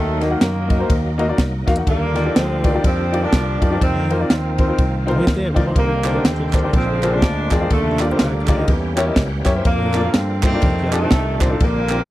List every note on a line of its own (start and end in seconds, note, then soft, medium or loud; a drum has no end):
0.00 0.34 D#2 medium
0.00 0.40 D#3 medium
0.00 0.66 D#3 medium
0.00 0.40 F#3 medium
0.00 1.82 F#3 medium
0.00 0.22 A3 loud
0.00 1.83 A#3 medium
0.00 1.82 D#4 medium
0.21 0.26 A#3 medium
0.21 0.40 A#3 medium
0.21 0.27 D#4 medium
0.21 0.27 F#4 medium
0.21 0.27 A#4 medium
0.21 0.27 D#5 medium
0.21 snare soft
0.21 ride medium
0.30 0.42 A#3 medium
0.30 0.42 D#4 medium
0.30 0.42 F#4 medium
0.30 0.43 A#4 medium
0.30 0.43 F#5 medium
0.41 0.82 F#2 loud
0.41 1.34 D#3 medium
0.41 1.34 F#3 medium
0.41 1.15 A#3 medium
0.41 snare loud
0.41 ride medium
0.68 0.74 A#3 medium
0.68 0.75 D#4 medium
0.68 0.75 F#4 medium
0.68 0.75 A#4 medium
0.68 0.75 D#5 medium
0.68 kick medium
0.68 ride medium
0.79 0.91 A#3 medium
0.79 0.91 D#4 medium
0.79 0.92 F#4 medium
0.79 0.92 A#4 medium
0.79 0.92 C5 medium
0.90 1.31 D#2 loud
0.90 kick loud
0.90 ride medium
1.18 1.24 A#3 medium
1.18 1.24 D#4 medium
1.18 1.24 F#4 medium
1.18 1.24 A#4 medium
1.18 1.24 D#5 loud
1.18 ride medium
1.28 1.40 A#3 medium
1.28 1.40 D#4 medium
1.28 1.40 F#4 medium
1.28 1.40 A#4 medium
1.28 1.41 D5 medium
1.38 1.63 C2 loud
1.38 kick medium
1.38 snare loud
1.38 ride medium
1.67 1.84 E2 medium
1.67 1.72 A#3 medium
1.67 1.72 D#4 medium
1.67 1.72 F#4 medium
1.67 1.73 A#4 medium
1.67 1.73 F5 loud
1.67 kick loud
1.67 snare soft
1.67 ride medium
1.77 1.87 A#3 medium
1.77 1.87 D#4 medium
1.77 1.87 F#4 medium
1.77 1.87 A#4 medium
1.77 1.88 F#5 medium
1.86 2.28 D#2 loud
1.86 2.60 D3 medium
1.86 3.77 D3 medium
1.86 2.80 D3 medium
1.86 3.77 G3 medium
1.86 2.35 G3 medium
1.86 3.77 A#3 medium
1.86 2.33 A#3 loud
1.86 3.77 D4 medium
1.86 3.77 F4 medium
1.86 kick loud
1.86 ride medium
2.14 2.20 D#4 medium
2.14 2.21 F4 medium
2.14 2.21 G4 medium
2.14 2.21 A#4 medium
2.14 2.21 D5 medium
2.14 snare soft
2.14 ride medium
2.25 2.37 D#4 medium
2.25 2.37 F4 medium
2.25 2.37 G4 medium
2.25 2.38 A#4 medium
2.25 2.38 D5 medium
2.36 2.77 D2 medium
2.36 2.84 F3 medium
2.36 2.84 G3 medium
2.36 2.84 C4 medium
2.36 snare loud
2.36 ride medium
2.63 2.69 D#4 medium
2.63 2.70 F4 medium
2.63 2.70 G4 medium
2.63 2.70 A#4 medium
2.63 2.70 D5 medium
2.63 kick loud
2.63 ride medium
2.74 2.86 D#4 medium
2.74 2.86 F4 medium
2.74 2.86 G4 medium
2.74 2.86 A#4 medium
2.74 2.86 D5 medium
2.84 3.25 F2 medium
2.84 3.22 F3 medium
2.84 3.22 G3 medium
2.84 3.21 C4 medium
2.84 kick loud
2.84 ride medium
3.12 3.18 D#4 medium
3.12 3.18 F4 medium
3.12 3.19 G4 medium
3.12 3.19 A#4 medium
3.12 3.19 D5 medium
3.12 ride medium
3.22 3.77 F3 medium
3.22 3.77 G3 medium
3.22 3.61 D4 loud
3.22 3.34 D#4 medium
3.22 3.34 F4 medium
3.22 3.35 G4 medium
3.22 3.35 A#4 medium
3.22 3.35 D5 medium
3.33 3.57 C2 medium
3.33 kick loud
3.33 snare loud
3.33 ride medium
3.61 3.78 F#2 medium
3.61 3.80 D4 loud
3.61 3.67 D#4 medium
3.61 3.67 F4 medium
3.61 3.67 G4 medium
3.61 3.67 A#4 medium
3.61 3.67 D5 medium
3.61 kick loud
3.61 ride medium
3.71 3.81 D#4 medium
3.71 3.81 F4 medium
3.71 3.81 G4 medium
3.71 3.82 A#4 medium
3.71 3.82 D5 medium
3.80 4.23 F2 loud
3.80 5.72 D#3 medium
3.80 4.30 D#3 medium
3.80 5.72 F3 medium
3.80 3.88 A3 soft
3.80 5.72 C4 medium
3.80 4.10 C4 loud
3.80 5.72 F4 medium
3.80 kick loud
3.80 ride medium
3.87 5.74 A#3 medium
4.10 4.30 A#3 medium
4.10 4.16 C4 medium
4.10 4.16 D#4 medium
4.10 4.16 F4 medium
4.10 4.16 A#4 medium
4.10 4.16 C5 medium
4.10 ride medium
4.19 4.31 C4 medium
4.19 4.32 D#4 medium
4.19 4.32 F4 medium
4.19 4.32 A#4 medium
4.19 4.32 D5 medium
4.30 4.71 D#2 medium
4.30 5.24 D#3 medium
4.30 5.08 C4 medium
4.30 snare loud
4.30 ride medium
4.58 4.64 C4 medium
4.58 4.64 D#4 medium
4.58 4.64 F4 medium
4.58 4.65 A#4 medium
4.58 4.65 C5 medium
4.58 kick loud
4.58 ride medium
4.67 4.80 C4 medium
4.67 4.80 D#4 medium
4.67 4.80 F4 medium
4.67 4.80 A#4 medium
4.67 4.81 C5 medium
4.78 5.20 C2 medium
4.78 kick loud
4.78 ride medium
5.07 5.13 C4 medium
5.07 5.13 D#4 medium
5.07 5.13 F4 medium
5.07 5.13 A#4 medium
5.07 5.14 C5 medium
5.07 ride medium
5.16 5.28 C4 medium
5.16 5.29 D#4 medium
5.16 5.29 F4 medium
5.16 5.29 A#4 medium
5.16 5.29 C5 medium
5.27 5.52 D#2 medium
5.27 kick medium
5.27 snare loud
5.27 ride medium
5.55 5.73 C#2 medium
5.55 5.61 C4 medium
5.55 5.61 D#4 medium
5.55 5.61 F4 medium
5.55 5.62 A#4 medium
5.55 5.62 D5 medium
5.55 kick loud
5.55 ride medium
5.65 5.75 C4 medium
5.65 5.76 D#4 medium
5.65 5.76 F4 medium
5.65 5.76 A#4 medium
5.65 5.76 C5 medium
5.75 6.17 C2 loud
5.75 6.49 C3 medium
5.75 6.70 D3 medium
5.75 6.24 D#3 medium
5.75 6.71 G3 medium
5.75 6.71 A#3 medium
5.75 6.22 A#3 loud
5.75 6.71 C4 medium
5.75 6.71 D4 medium
5.75 6.71 G4 medium
5.75 kick loud
5.75 ride medium
6.04 6.10 D4 medium
6.04 6.10 D#4 medium
6.04 6.10 G4 medium
6.04 6.10 A#4 medium
6.04 6.11 C5 medium
6.04 snare soft
6.04 clap medium
6.04 ride medium
6.14 6.26 D4 medium
6.14 6.26 D#4 medium
6.14 6.26 G4 medium
6.14 6.27 A#4 medium
6.14 6.27 C5 medium
6.24 6.66 D#2 medium
6.24 6.70 D#3 medium
6.24 6.70 G3 medium
6.24 6.71 C4 medium
6.24 snare loud
6.24 ride medium
6.53 6.59 D4 medium
6.53 6.59 D#4 medium
6.53 6.60 G4 medium
6.53 6.60 A#4 medium
6.53 6.60 C5 medium
6.53 kick loud
6.53 clap loud
6.53 ride medium
6.63 6.73 D4 medium
6.63 6.74 D#4 medium
6.63 6.74 G4 medium
6.63 6.74 A#4 medium
6.63 6.74 C5 medium
6.72 7.22 A#1 loud
6.72 7.47 A#2 medium
6.72 7.68 D3 medium
6.72 7.13 F3 medium
6.72 7.68 G#3 medium
6.72 7.13 G#3 medium
6.72 7.68 A#3 medium
6.72 7.68 C4 medium
6.72 7.11 C4 medium
6.72 7.68 F4 medium
6.72 kick loud
6.72 ride medium
7.02 7.08 D4 medium
7.02 7.08 F4 medium
7.02 7.08 G#4 medium
7.02 7.08 A#4 medium
7.02 7.08 C5 medium
7.02 clap medium
7.02 ride medium
7.11 7.68 F3 medium
7.11 7.68 G#3 medium
7.11 7.24 D4 medium
7.11 7.52 D4 loud
7.11 7.24 F4 medium
7.11 7.24 G#4 medium
7.11 7.24 A#4 medium
7.11 7.25 C5 medium
7.22 7.47 D2 medium
7.22 kick medium
7.22 snare loud
7.22 ride medium
7.50 7.68 E2 medium
7.50 7.71 C4 loud
7.50 7.56 D4 medium
7.50 7.56 F4 medium
7.50 7.57 G#4 medium
7.50 7.57 A#4 medium
7.50 7.57 D5 medium
7.50 kick loud
7.50 snare soft
7.50 clap medium
7.50 ride medium
7.60 7.70 D4 medium
7.60 7.71 F4 medium
7.60 7.71 G#4 medium
7.60 7.71 A#4 medium
7.60 7.71 D5 medium
7.70 8.12 D#2 medium
7.70 8.66 D3 medium
7.70 8.45 D3 medium
7.70 8.20 D3 medium
7.70 8.65 F3 medium
7.70 8.66 G3 medium
7.70 8.00 A3 loud
7.70 8.66 A#3 medium
7.70 8.66 D4 medium
7.70 8.66 F4 medium
7.70 kick medium
7.70 ride medium
7.99 8.19 A#3 medium
7.99 8.05 D#4 medium
7.99 8.05 F4 medium
7.99 8.06 G4 medium
7.99 8.06 A#4 medium
7.99 8.06 D5 medium
7.99 snare soft
7.99 clap medium
7.99 ride medium
8.10 8.22 D#4 medium
8.10 8.22 F4 medium
8.10 8.22 G4 medium
8.10 8.22 A#4 medium
8.10 8.22 C5 medium
8.19 8.61 D2 medium
8.19 8.94 D3 medium
8.19 8.94 G3 medium
8.19 8.93 A#3 medium
8.19 snare loud
8.19 ride medium
8.47 8.54 D#4 medium
8.47 8.54 F4 medium
8.47 8.54 G4 medium
8.47 8.54 A#4 medium
8.47 8.54 D5 medium
8.47 kick loud
8.47 clap loud
8.47 ride medium
8.57 8.68 D#4 medium
8.57 8.68 F4 medium
8.57 8.68 G4 medium
8.57 8.68 A#4 medium
8.57 8.68 D#5 medium
8.68 9.10 E2 loud
8.68 9.64 E3 medium
8.68 9.42 E3 medium
8.68 9.64 G3 medium
8.68 9.64 A#3 medium
8.68 9.64 C#4 medium
8.68 9.64 G4 medium
8.68 kick loud
8.68 ride medium
8.96 9.02 C#4 medium
8.96 9.03 E4 medium
8.96 9.02 G4 medium
8.96 9.03 A#4 medium
8.96 9.03 C#5 loud
8.96 9.15 A5 medium
8.96 clap loud
8.96 ride medium
9.06 9.18 C#4 medium
9.06 9.18 E4 medium
9.06 9.19 G4 medium
9.06 9.19 A#4 medium
9.06 9.19 D#5 medium
9.16 9.41 C#2 loud
9.16 9.43 F#5 medium
9.16 kick loud
9.16 snare loud
9.16 ride medium
9.44 9.63 F#2 medium
9.44 9.51 C#4 medium
9.44 9.51 E4 medium
9.44 9.51 G4 medium
9.44 9.51 A#4 medium
9.44 9.51 C#5 loud
9.44 9.64 E5 medium
9.44 kick medium
9.44 snare soft
9.44 clap loud
9.44 ride medium
9.55 9.65 C#4 medium
9.55 9.66 E4 medium
9.55 9.66 G4 medium
9.55 9.66 A#4 medium
9.55 9.66 C5 medium
9.65 10.07 F2 loud
9.65 10.59 D3 medium
9.65 10.59 F3 medium
9.65 10.61 A#3 medium
9.65 10.11 A#3 loud
9.65 10.60 D4 medium
9.65 10.61 F4 medium
9.65 kick loud
9.65 ride medium
9.94 10.00 A#3 medium
9.94 10.00 D4 medium
9.94 10.00 F4 medium
9.94 10.01 A#4 medium
9.94 10.01 D5 medium
9.94 snare soft
9.94 clap medium
9.94 ride medium
10.03 10.16 A#3 medium
10.03 10.16 D4 medium
10.03 10.16 F4 medium
10.03 10.16 A#4 medium
10.03 10.17 F5 medium
10.14 10.56 G2 loud
10.14 10.43 C4 loud
10.14 snare loud
10.14 ride medium
10.42 10.91 D#3 medium
10.42 10.92 A3 medium
10.42 10.49 A#3 medium
10.42 10.89 C4 loud
10.42 10.49 D4 medium
10.42 10.49 F4 medium
10.42 10.49 A#4 medium
10.42 10.49 C5 medium
10.42 kick loud
10.42 clap loud
10.42 ride medium
10.53 10.63 A#3 medium
10.53 10.63 D4 medium
10.53 10.63 F4 medium
10.53 10.64 A#4 medium
10.53 10.64 D5 medium
10.62 11.04 F2 loud
10.62 11.58 D#3 medium
10.62 11.58 G3 medium
10.62 11.58 A3 medium
10.62 11.58 D4 medium
10.62 11.58 F4 medium
10.62 kick loud
10.62 ride medium
10.92 11.57 C3 medium
10.92 11.57 D#3 medium
10.92 11.38 A3 loud
10.92 10.98 D4 medium
10.92 10.98 D#4 medium
10.92 10.98 F4 medium
10.92 10.98 G4 medium
10.92 10.98 A4 medium
10.92 clap medium
10.92 ride medium
11.02 11.14 D4 medium
11.02 11.14 D#4 medium
11.02 11.14 F4 medium
11.02 11.14 C5 medium
11.11 11.53 C2 loud
11.11 kick medium
11.11 snare loud
11.11 ride medium
11.40 11.61 C4 loud
11.40 11.46 D4 medium
11.40 11.46 D#4 medium
11.40 11.46 F4 medium
11.40 11.46 G4 medium
11.40 11.47 C5 medium
11.40 kick loud
11.40 snare soft
11.40 clap loud
11.40 ride medium
11.50 11.60 D4 medium
11.50 11.61 D#4 medium
11.50 11.61 F4 medium
11.50 11.61 G4 medium
11.50 11.61 A4 medium
11.59 12.05 A#1 loud
11.59 12.05 A#2 medium
11.59 12.05 D3 medium
11.59 12.05 G3 medium
11.59 12.05 A#3 medium
11.59 12.05 A#3 loud
11.59 12.05 C4 medium
11.59 11.67 D#4 medium
11.59 kick loud
11.59 ride medium
11.66 12.05 F4 medium
11.89 11.95 C4 medium
11.89 11.95 D4 medium
11.89 11.95 F4 medium
11.89 11.96 G4 medium
11.89 11.96 A#4 medium
11.89 snare soft
11.89 clap medium
11.89 ride medium
11.99 12.05 C4 medium
11.99 12.05 D4 medium
11.99 12.05 F4 medium
11.99 12.05 G4 medium
11.99 12.05 A#4 medium